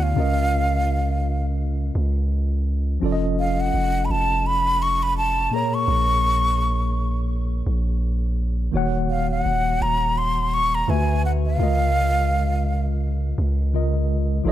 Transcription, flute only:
0.03 1.45 F5 medium
3.39 3.62 F5 medium
3.60 4.06 F#5 medium
4.05 4.12 B5 medium
4.11 4.48 A5 medium
4.46 4.84 B5 medium
4.82 5.04 C#6 loud
5.03 5.17 B5 loud
5.18 5.55 A5 medium
5.53 5.76 A#5 medium
5.74 7.16 C#6 loud
9.10 9.29 F5 medium
9.31 9.84 F#5 medium
9.82 10.19 A#5 medium
10.18 10.55 C6 medium
10.54 10.76 C#6 loud
10.75 10.91 A#5 medium
10.90 11.24 G#5 medium
11.25 11.31 F#5 medium
11.46 12.84 F5 medium

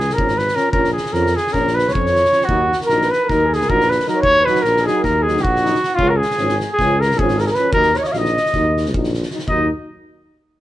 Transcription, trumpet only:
0.00 0.15 G#4 loud
0.14 0.39 A#4 loud
0.38 0.57 B4 loud
0.56 0.72 A#4 loud
0.72 0.92 A#4 loud
0.93 1.14 G#4 medium
1.13 1.37 A#4 loud
1.36 1.54 G#4 loud
1.53 1.76 A#4 loud
1.75 1.94 B4 loud
1.92 2.46 C#5 loud
2.45 2.78 F#4 loud
2.86 3.12 A#4 loud
3.11 3.30 B4 loud
3.29 3.56 A#4 loud
3.54 3.71 G#4 loud
3.69 3.91 A#4 loud
3.90 4.07 B4 loud
4.09 4.23 A#4 loud
4.22 4.47 C#5 loud
4.45 4.64 B4 loud
4.62 4.87 A#4 loud
4.86 5.03 G#4 loud
5.04 5.24 A#4 loud
5.22 5.44 G#4 loud
5.42 5.96 F#4 loud
5.95 6.11 F4 loud
6.09 6.18 A#4 medium
6.17 6.57 G#4 loud
6.73 7.01 G#4 loud
7.00 7.20 A#4 loud
7.19 7.42 G#4 loud
7.41 7.48 A#4 medium
7.47 7.52 G#4 medium
7.51 7.57 A#4 loud
7.55 7.73 B4 loud
7.73 7.99 A#4 loud
7.97 8.05 C#5 medium
8.04 8.14 C#5 loud
8.04 8.09 D#5 medium
8.12 8.20 F5 medium
8.18 8.96 D#5 loud
9.49 9.69 D#5 loud

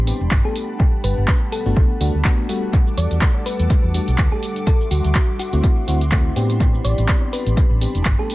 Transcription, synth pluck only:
0.45 0.61 A4 medium
1.04 1.18 B4 medium
1.52 2.01 A4 medium
2.98 3.12 D5 medium
3.46 3.60 B4 medium
4.32 4.65 A4 medium
4.67 4.81 A4 medium
4.91 5.29 F#4 medium
5.39 6.08 F#4 medium
6.85 6.99 D5 medium
7.33 7.47 B4 medium
8.19 8.35 A4 medium

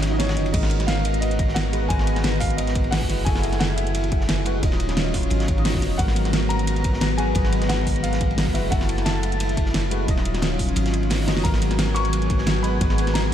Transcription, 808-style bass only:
0.00 0.38 G#1 medium
0.37 0.52 F#1 medium
0.54 1.89 G#1 loud
1.90 3.11 G#1 loud
3.09 3.25 F#1 loud
3.27 4.62 F#1 loud
4.63 5.30 D#1 loud
5.31 5.84 G#1 medium
5.82 5.98 F1 medium
5.99 7.34 G#1 loud
7.36 8.56 G#1 loud
8.55 8.70 F#1 loud
8.72 10.07 F#1 loud
10.08 10.75 D#1 loud
10.77 11.29 G#1 medium
11.28 11.43 F#1 medium
11.45 12.80 G#1 loud
12.81 13.34 G#1 loud

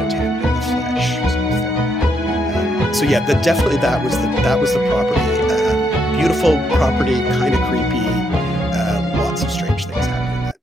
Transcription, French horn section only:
0.00 0.45 E4 medium
0.43 0.82 D#4 medium
0.98 2.00 D#4 medium
2.02 2.54 E4 medium
2.52 2.79 F#4 medium
2.81 3.06 G#4 medium
3.32 3.56 E4 medium
3.59 4.38 D4 medium
4.38 5.14 B4 loud
5.15 5.94 A4 loud
5.94 6.46 F#4 loud
6.45 6.72 C#4 medium
6.73 7.00 B3 medium
7.01 7.54 F#4 medium
7.54 8.33 D#4 medium
8.34 9.70 C#4 medium
9.96 10.52 F#3 soft
9.96 10.52 D4 soft

